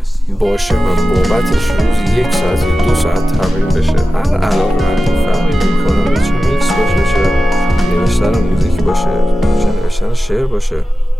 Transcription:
0.44 F4
0.70 A#1 F3 A#3 C#4 G#4, kick, closed hi-hat, tambourine
0.88 muted clean electric guitar stroke
0.97 G#3 A#3 C#4 G#4, closed hi-hat, tambourine
1.16 G#1, kick, snare, closed hi-hat
1.24 A#3 G#4, snare, clap, closed hi-hat, tambourine
1.43 A#3 C#4 G#4
1.52 A#1 A#4, muted clean electric guitar stroke, kick, open hi-hat, tambourine
1.70 C#4, closed hi-hat
1.78 A#1 A#3 C#4 D#4 F4 G#4, kick, closed hi-hat, tambourine
2.06 A#2, muted clean electric guitar stroke, kick, closed hi-hat, tambourine
2.24 A#3 C#4 G#4, closed hi-hat
2.33 F3 A#3 C#4 G#4, snare, clap, closed hi-hat, tambourine
2.52 C#2, muted clean electric guitar stroke
2.61 D#2 D#3 A#3 C#4 D#4 F#4, kick, open hi-hat
2.79 C#2 F4, snare, closed hi-hat
2.88 D#2 C#4 D#4 F#4, kick, closed hi-hat, tambourine
3.06 muted clean electric guitar stroke
3.16 A#3 C#4 D#4 F#4, closed hi-hat, tambourine
3.34 C#2, kick, snare, closed hi-hat
3.43 C#4, snare, clap, closed hi-hat, tambourine
3.61 C#4 D#4 F#4
3.70 D#2, muted clean electric guitar stroke, kick, open hi-hat, tambourine
3.88 D#4, closed hi-hat
3.97 F4, kick, closed hi-hat, tambourine
4.16 muted clean electric guitar stroke
4.25 F#2, kick, closed hi-hat, tambourine
4.43 D#4, closed hi-hat
4.51 D#3 A#3 C#4 F4, snare, clap, closed hi-hat, tambourine
4.59 F#4
4.70 C#4
4.79 C#4 D#4 F4 F#4, muted clean electric guitar stroke, kick, open hi-hat
4.97 A#3, snare, closed hi-hat
5.06 C#2 F3 A#3 C#4 F4 G#4, kick, closed hi-hat, tambourine
5.25 muted clean electric guitar stroke
5.34 G#3 A#3 C#4 F4, closed hi-hat, tambourine
5.52 A#1 G#4, kick, snare, closed hi-hat
5.61 A#3, snare, clap, closed hi-hat, tambourine
5.79 A#3 C#4 F4
5.88 C#2 G#4, muted clean electric guitar stroke, kick, open hi-hat, tambourine
6.06 C#4 C#5, closed hi-hat
6.16 C#2 A#3 C#4 D#4 F4, kick, closed hi-hat, tambourine
6.43 C#3, muted clean electric guitar stroke, kick, closed hi-hat, tambourine
6.61 A#3 C#4 F4, closed hi-hat
6.70 F3 A#3 C#4 G#4, snare, clap, closed hi-hat, tambourine
6.88 D#2, muted clean electric guitar stroke
6.97 A#1 A#3 C#4 F4, kick, open hi-hat
7.15 C2 F4, snare, closed hi-hat
7.24 C#2 F3 A#3 C#4 F4 G#4, kick, closed hi-hat, tambourine
7.43 muted clean electric guitar stroke
7.52 A#3 C#4 D#4 F4, closed hi-hat, tambourine
7.70 C#2, kick, snare, closed hi-hat
7.79 F4, snare, clap, closed hi-hat, tambourine
7.97 A#3 C#4 F4
8.06 A#1, muted clean electric guitar stroke, kick, open hi-hat, tambourine
8.24 C#4, closed hi-hat
8.33 A#3, kick, closed hi-hat, tambourine
8.52 C#2, muted clean electric guitar stroke
8.61 F2, kick, closed hi-hat, tambourine
8.79 C#2 G#3, closed hi-hat
8.87 F3 A#3 C#4 G#4
9.42 C#2 F3 G#3 A#3 C#4 F4 G#4, kick, crash

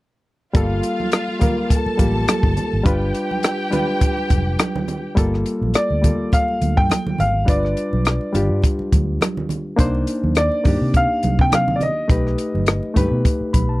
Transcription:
0.53 G1 G3 A#3 F4 A4 F5, kick, closed hi-hat
0.83 closed hi-hat
1.00 high conga
1.12 cross-stick, closed hi-hat, muted conga
1.28 muted conga
1.40 G3 A#3 F4 A#4, kick, cross-stick, closed hi-hat, high conga, low conga
1.70 A4 A5, kick, closed hi-hat
1.86 muted fingered electric bass stroke, muted conga
1.97 A1 G3 A#3 F4 G4, kick, closed hi-hat, high conga
2.28 muted fingered electric bass stroke, cross-stick, closed hi-hat, muted conga, high conga
2.43 G1, kick, muted conga, high conga, low conga
2.57 closed hi-hat, low conga
2.73 G#1
2.84 G1 G3 D4 F4 G4 B4 G5, kick, closed hi-hat
3.02 muted conga
3.15 closed hi-hat
3.31 high conga
3.43 cross-stick, closed hi-hat, muted conga
3.70 G3 D4 F4 B4, closed hi-hat, high conga, low conga
4.01 kick, closed hi-hat, muted conga
4.17 muted conga
4.30 F1, kick, closed hi-hat, high conga
4.59 cross-stick, closed hi-hat, high conga
4.76 muted conga, high conga, low conga
4.88 closed hi-hat, low conga
5.15 G1 G3 A#3 F4 A4, kick, closed hi-hat, muted conga
5.34 cross-stick
5.46 closed hi-hat
5.61 A#1, high conga
5.74 D5, muted fingered electric bass stroke, cross-stick, closed hi-hat, muted conga
5.90 D2, muted conga
6.01 G3 A#3 F4 A4, kick, closed hi-hat, low conga
6.32 F5, kick, closed hi-hat, muted conga
6.48 muted conga
6.62 D2, closed hi-hat, high conga
6.77 G2 G5, kick
6.90 cross-stick, closed hi-hat, muted conga, high conga
7.07 muted conga, high conga, low conga
7.18 G#1 F5, closed hi-hat, low conga
7.45 G1 G3 D4 F4 B4 D5, kick, closed hi-hat, muted conga
7.63 cross-stick, muted conga
7.77 closed hi-hat
7.93 B1, high conga
8.05 cross-stick, closed hi-hat, muted conga
8.21 muted conga
8.33 G1 G3 D4 F4 G4, closed hi-hat, low conga
8.50 G2
8.62 kick, closed hi-hat, muted conga
8.79 muted fingered electric bass stroke, muted conga
8.92 D2, kick, closed hi-hat, high conga
9.21 cross-stick, closed hi-hat, high conga
9.37 muted conga, high conga, low conga
9.49 closed hi-hat, low conga
9.76 C2 A#3 D4 D#4 C5, kick, closed hi-hat, muted conga
9.95 muted conga
10.07 closed hi-hat
10.24 D#2, high conga
10.35 D5, cross-stick, closed hi-hat, muted conga
10.52 muted conga
10.64 G2 A#3 D4 D#4 G4, kick, cross-stick, open hi-hat, low conga
10.81 C3
10.93 F5, kick, closed hi-hat, muted conga
11.23 C2, closed hi-hat, high conga
11.39 C3 G5, kick
11.52 F5, cross-stick, closed hi-hat, high conga
11.68 muted conga, high conga, low conga
11.76 D5
11.81 D#5, closed hi-hat, low conga
12.08 B1 A3 D#4 G4 B4, kick, closed hi-hat, muted conga
12.27 cross-stick
12.38 closed hi-hat
12.54 G1, high conga
12.66 cross-stick, closed hi-hat, muted conga
12.83 muted conga
12.94 G2 A3 D#4 G4 B4, kick, closed hi-hat, high conga, low conga
13.11 B2
13.25 kick, closed hi-hat
13.41 muted fingered electric bass stroke
13.53 B1 B5, kick, closed hi-hat, high conga
13.69 A5

